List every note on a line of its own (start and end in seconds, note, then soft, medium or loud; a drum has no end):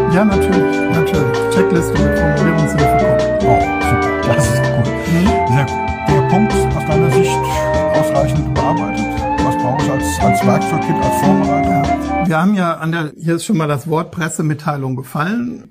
0.00 0.30 C3 medium
0.00 0.30 A3 soft
0.00 0.31 A3 medium
0.00 0.31 E4 medium
0.00 0.30 G4 medium
0.00 0.31 G4 medium
0.00 0.33 G4 loud
0.00 0.15 A5 medium
0.00 0.31 E6 medium
0.11 0.30 F2 loud
0.11 1.36 G5 medium
0.11 kick soft
0.11 closed hi-hat soft
0.11 shaker soft
0.31 0.51 E2 loud
0.31 1.12 E3 soft
0.31 1.13 B3 medium
0.31 0.49 B3 soft
0.31 0.50 D4 soft
0.31 1.13 E4 medium
0.31 1.95 G4 medium
0.31 0.50 G4 medium
0.31 1.16 B4 loud
0.31 1.13 D5 medium
0.31 kick medium
0.31 closed hi-hat medium
0.31 shaker medium
0.52 1.10 E2 medium
0.52 0.91 B3 medium
0.52 0.91 D4 medium
0.52 0.91 G4 medium
0.52 cross-stick medium
0.52 closed hi-hat soft
0.52 shaker soft
0.73 closed hi-hat soft
0.73 shaker medium
0.93 1.53 C#4 medium
0.93 1.53 G4 medium
0.93 kick soft
0.93 closed hi-hat soft
0.93 shaker soft
1.14 1.72 A1 loud
1.14 1.96 A3 medium
1.14 1.95 A3 medium
1.14 1.97 A#4 loud
1.14 1.96 C#5 medium
1.14 kick medium
1.14 closed hi-hat medium
1.14 shaker medium
1.34 cross-stick medium
1.34 closed hi-hat soft
1.34 shaker soft
1.55 1.95 C#4 medium
1.55 1.96 G4 medium
1.55 1.96 A#4 medium
1.55 closed hi-hat soft
1.55 shaker medium
1.75 1.95 A1 loud
1.75 kick soft
1.75 closed hi-hat soft
1.75 shaker soft
1.95 2.15 D2 medium
1.95 2.77 D3 medium
1.95 2.35 G#3 soft
1.95 2.78 D4 medium
1.95 3.60 F#4 medium
1.95 2.35 F#4 medium
1.95 2.78 G#4 medium
1.95 2.78 B4 loud
1.95 2.41 D5 medium
1.95 2.78 E5 medium
1.95 kick medium
1.95 cross-stick medium
1.95 closed hi-hat medium
1.95 shaker medium
2.16 2.75 D2 loud
2.16 2.96 G#5 medium
2.16 closed hi-hat soft
2.16 shaker soft
2.37 2.66 G#3 medium
2.37 2.66 C#4 medium
2.37 2.66 F#4 medium
2.37 2.83 E5 medium
2.37 closed hi-hat soft
2.37 shaker medium
2.58 kick soft
2.58 closed hi-hat soft
2.58 shaker soft
2.78 3.37 B1 loud
2.78 3.60 B2 medium
2.78 2.97 A3 medium
2.78 3.61 B3 medium
2.78 2.97 D#4 medium
2.78 2.97 F#4 medium
2.78 3.30 A4 loud
2.78 3.61 A4 medium
2.78 3.61 D#5 medium
2.78 3.03 F5 loud
2.78 kick medium
2.78 cross-stick medium
2.78 closed hi-hat medium
2.78 shaker medium
2.99 3.38 A3 medium
2.99 3.38 D#4 medium
2.99 3.38 F#4 medium
2.99 3.42 D#5 medium
2.99 closed hi-hat soft
2.99 shaker soft
3.19 cross-stick medium
3.19 closed hi-hat medium
3.19 shaker medium
3.40 3.60 B1 medium
3.40 4.20 A#3 medium
3.40 4.20 D4 medium
3.40 4.20 G4 medium
3.40 3.65 F5 loud
3.40 kick soft
3.40 closed hi-hat soft
3.40 shaker soft
3.60 3.80 E2 medium
3.60 4.41 E3 soft
3.60 5.24 A#3 medium
3.60 5.24 E4 medium
3.60 4.43 G4 medium
3.60 4.40 G4 loud
3.60 5.24 D5 medium
3.60 3.86 G5 loud
3.60 kick medium
3.60 closed hi-hat medium
3.60 shaker medium
3.81 4.40 E2 loud
3.81 4.08 F#5 loud
3.81 cross-stick medium
3.81 closed hi-hat soft
3.81 shaker soft
4.02 closed hi-hat soft
4.02 shaker medium
4.06 4.25 E5 medium
4.22 4.82 A#3 medium
4.22 4.82 E4 medium
4.22 4.82 A4 medium
4.22 4.82 D5 medium
4.22 kick soft
4.22 closed hi-hat soft
4.22 shaker soft
4.43 4.82 C2 loud
4.43 5.24 C3 medium
4.43 5.01 G4 medium
4.43 5.26 A4 medium
4.43 kick medium
4.43 closed hi-hat medium
4.43 shaker medium
4.63 cross-stick medium
4.63 closed hi-hat soft
4.63 shaker soft
4.84 5.04 D2 medium
4.84 5.23 A#3 medium
4.84 5.23 E4 medium
4.84 5.24 A4 medium
4.84 5.29 E5 medium
4.84 closed hi-hat soft
4.84 shaker medium
5.05 5.24 E2 medium
5.05 kick soft
5.05 closed hi-hat soft
5.05 shaker soft
5.26 6.04 F2 medium
5.26 6.07 F3 soft
5.26 5.82 A3 soft
5.26 6.90 A3 medium
5.26 5.82 E4 soft
5.26 5.82 G4 soft
5.26 8.53 G4 medium
5.26 6.90 E5 medium
5.26 5.48 F5 medium
5.26 6.20 A5 medium
5.26 kick medium
5.26 cross-stick medium
5.26 closed hi-hat soft
5.26 shaker medium
5.46 6.13 G5 medium
5.46 closed hi-hat soft
5.46 shaker soft
5.67 closed hi-hat soft
5.67 shaker medium
5.88 kick medium
5.88 closed hi-hat soft
5.88 shaker soft
6.08 6.47 C2 medium
6.08 6.89 C3 medium
6.08 6.46 A3 medium
6.08 6.47 E4 medium
6.08 6.47 G4 medium
6.08 6.33 A5 medium
6.08 kick medium
6.08 cross-stick medium
6.08 closed hi-hat soft
6.08 shaker medium
6.29 6.72 G5 medium
6.29 closed hi-hat soft
6.29 shaker soft
6.50 6.69 C2 medium
6.50 6.90 A3 medium
6.50 6.90 E4 medium
6.50 6.91 G4 medium
6.50 cross-stick medium
6.50 closed hi-hat soft
6.50 shaker medium
6.71 6.90 F2 medium
6.71 7.50 G5 medium
6.71 kick medium
6.71 closed hi-hat soft
6.71 shaker soft
6.91 7.70 C2 loud
6.91 7.72 C3 soft
6.91 7.73 A#3 medium
6.91 7.09 A#3 medium
6.91 8.55 D#4 medium
6.91 7.09 D#4 soft
6.91 7.10 G4 medium
6.91 7.73 C5 medium
6.91 kick medium
6.91 closed hi-hat soft
6.91 shaker medium
7.12 7.72 A#3 medium
7.12 7.72 D#4 medium
7.12 7.73 G4 medium
7.12 7.91 G5 medium
7.12 cross-stick medium
7.12 closed hi-hat soft
7.12 shaker soft
7.28 8.03 A#5 soft
7.32 closed hi-hat soft
7.32 shaker medium
7.44 8.16 C6 soft
7.53 8.32 D#5 medium
7.53 kick medium
7.53 closed hi-hat soft
7.53 shaker soft
7.74 8.12 F2 loud
7.74 8.54 F3 medium
7.74 8.55 A3 medium
7.74 7.86 D#4 medium
7.74 7.86 A4 medium
7.74 7.86 D5 medium
7.74 8.55 D6 medium
7.74 kick medium
7.74 closed hi-hat soft
7.74 shaker medium
7.94 8.53 D#4 medium
7.94 8.54 A4 medium
7.94 cross-stick medium
7.94 closed hi-hat soft
7.94 shaker soft
8.15 8.34 C2 medium
8.15 closed hi-hat soft
8.15 shaker medium
8.35 8.54 C2 medium
8.35 kick medium
8.35 closed hi-hat soft
8.35 shaker soft
8.56 9.34 A#1 medium
8.56 10.19 A#3 medium
8.56 9.37 A#3 medium
8.56 10.19 D4 medium
8.56 9.35 D4 soft
8.56 10.19 A4 medium
8.56 9.36 A4 soft
8.56 10.19 C5 medium
8.56 9.36 C5 medium
8.56 8.80 A#5 medium
8.56 kick medium
8.56 cross-stick medium
8.56 closed hi-hat soft
8.56 shaker medium
8.76 9.19 G5 medium
8.76 closed hi-hat soft
8.76 shaker soft
8.97 closed hi-hat soft
8.97 shaker medium
9.17 9.70 A5 medium
9.17 kick medium
9.17 closed hi-hat soft
9.17 shaker soft
9.38 9.76 F2 loud
9.38 10.19 F3 medium
9.38 9.65 D4 medium
9.38 9.65 A4 medium
9.38 9.65 C5 medium
9.38 kick medium
9.38 cross-stick medium
9.38 closed hi-hat soft
9.38 shaker medium
9.59 closed hi-hat soft
9.59 shaker soft
9.74 9.82 A#5 medium
9.79 9.99 F2 medium
9.79 10.08 D4 medium
9.79 10.08 A4 soft
9.79 10.08 C5 medium
9.79 10.22 A5 medium
9.79 cross-stick medium
9.79 closed hi-hat soft
9.79 shaker medium
9.99 10.19 E2 medium
9.99 kick medium
9.99 closed hi-hat soft
9.99 shaker soft
10.20 10.99 A1 medium
10.20 11.01 A2 soft
10.20 10.33 G3 soft
10.20 11.83 A3 medium
10.20 10.33 C#4 medium
10.20 11.83 F4 medium
10.20 10.33 F4 medium
10.20 11.83 G4 medium
10.20 11.83 C#5 medium
10.20 10.43 F5 medium
10.20 kick medium
10.20 closed hi-hat soft
10.20 shaker medium
10.41 11.20 G3 medium
10.41 11.20 C#4 medium
10.41 11.21 F4 medium
10.41 10.85 G5 medium
10.41 cross-stick medium
10.41 closed hi-hat soft
10.41 shaker soft
10.61 closed hi-hat soft
10.61 shaker medium
10.82 11.47 A5 medium
10.82 closed hi-hat soft
10.82 shaker soft
11.02 11.41 F2 loud
11.02 11.83 A2 medium
11.02 11.96 D#5 medium
11.02 kick medium
11.02 closed hi-hat soft
11.02 shaker medium
11.23 11.82 G3 medium
11.23 11.82 C#4 medium
11.23 11.82 F4 medium
11.23 cross-stick medium
11.23 closed hi-hat soft
11.23 shaker soft
11.43 11.63 F2 medium
11.43 11.86 F5 medium
11.43 closed hi-hat soft
11.43 shaker medium
11.63 11.83 A1 medium
11.63 kick medium
11.63 closed hi-hat soft
11.63 shaker soft
11.84 12.28 D2 medium
11.84 12.28 D3 soft
11.84 12.28 F3 medium
11.84 12.28 C4 medium
11.84 12.28 C4 soft
11.84 12.28 E4 medium
11.84 12.28 E4 soft
11.84 12.28 D5 loud
11.84 12.28 D5 medium
11.84 11.93 F5 loud
11.84 kick medium
11.84 cross-stick medium
11.84 closed hi-hat soft
11.84 shaker medium
12.05 12.28 G5 medium
12.05 closed hi-hat soft
12.05 shaker soft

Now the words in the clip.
Ja, natürlich, Gut. natürlich. Checkliste mit Formulierungshilfe kommt. Oh, super. Das ist cool. Mhm. Sehr gut der Punkt aus deiner Sicht ausreichend bearbeitet? Was brauche ich als, als Werkzeugkit, als Vorbereitung? Ja, wir haben ja an der, hier ist schon mal das Wort Pressemitteilung gefallen.